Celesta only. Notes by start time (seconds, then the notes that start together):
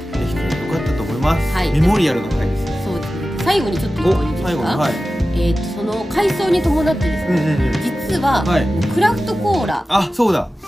1.22 G5
1.43 D5
1.58 A#4
1.79 G4
1.94 G5
2.15 D5
2.30 A#4
2.52 G4
2.66 G5
2.87 D5
3.02 A#4
3.23 G4
3.38 G5
3.59 D5
3.75 A#4
3.96 G4
4.11 F5
4.32 C5
4.46 A4
4.68 F4
4.83 F5
5.04 C5
5.19 A4
5.40 F4
5.55 F5
5.76 C5
5.92 A4
6.13 F4
6.28 F5
6.49 C5
6.64 A4
6.85 F4
7.00 D#5
7.21 C5
7.37 A#4
7.58 G4
7.94 C5
8.31 G4
8.45 D#5
8.67 C5
8.81 A#4
9.03 G4
9.18 D#5
9.39 C5
9.53 A#4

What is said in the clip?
できてよかったと思います、はい。メモリアルな回ですよ。そうですね。で最後にちょっと一個いいですか？はい。えー、とその改装に伴ってですね、うんうんうん。実は、はい。クラフトコーラ、あそうだ。